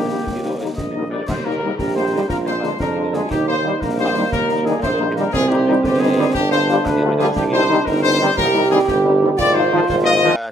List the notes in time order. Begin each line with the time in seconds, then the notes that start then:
Already playing: A#1 D#3 A#3 G4
0.09 G3 A#3 D#4
0.27 D#2, concert bass drum, snare
0.44 G3 A#3 D#4
0.61 G3 A#3 D#4
0.76 A#1 D#5, concert bass drum, snare
0.95 G3 A#3 D#4
1.11 G3 A#3 D#4 D5
1.28 D#2 C5, concert bass drum, snare, crash
1.45 G3 A#3 D#4 A#4
1.62 D#3 G3 A#3 D#4
1.78 A#1 G4 A#4, concert bass drum, snare
1.95 G3 A#3 D#4 C5
2.13 D#3 G3 A#3 D#4
2.29 A#1 F4 A#4, concert bass drum, snare
2.46 G#3 A#3 D4 C5, snare
2.63 D3 G#3 A#3 D4, snare
2.80 F2 D4 A#4, concert bass drum, snare
2.97 G#3 A#3 D4
3.14 D3 G#3 A#3 D4 G#4, snare
3.31 D#2 D#4 G4, concert bass drum, snare
3.48 G3 A#3 D#4 C5
3.64 D#3 G3 A#3 D#4
3.81 A#1 A#3 A#4, concert bass drum, snare
3.98 G3 A#3 D#4 C5
4.15 D#3 G3 A#3 D#4
4.32 D#2 A#4, concert bass drum, snare
4.49 G3 A#3 D#4, snare
4.66 D#3 G3 A#3 D#4 G#4, snare
4.82 A#1 C5, concert bass drum, snare
5.00 G3 A#3 D#4
5.16 D#3 G3 A#3 D#4 A#4, snare
5.33 C2 C4 G#4, concert bass drum, snare, crash
5.49 G3 C4 D#4 G4
5.67 D#3 G3 C4 D#4
5.84 G1 G4, concert bass drum, snare
6.00 G3 C4 D#4 G#4
6.17 D#3 G3 C4 D#4
6.33 G1 D4 G4, concert bass drum, snare
6.51 G3 D4 F4 C5, snare
6.68 F3 G3 D4 F4, snare
6.85 D2 B4, concert bass drum, snare
7.02 G3 D4 F4
7.19 F3 G3 D4 F4 G#4, snare
7.36 C2 G4, concert bass drum, snare
7.53 G3 C4 D#4 C5
7.68 D#3 G3 C4 D#4
7.86 G1 D#4 A#4, concert bass drum, snare
8.03 G3 C4 D#4 C5
8.19 D#3 G3 C4 D#4
8.37 C2 G4 A#4, concert bass drum, snare
8.54 G3 C4 D#4
8.71 D#3 G3 C4 D#4 G#4
8.88 G1 G4, concert bass drum, snare
9.04 G3 C4 D#4
9.21 D#3 G3 C4 D#4
9.38 G#1 F4 D5, concert bass drum, snare, crash
9.55 F3 D#4 F4 C5
9.72 D#3 F3 D#4 F4
9.88 G#1 C5, concert bass drum, snare
10.05 F3 D#4 F4 D#5
10.22 D#3 F3 D#4 F4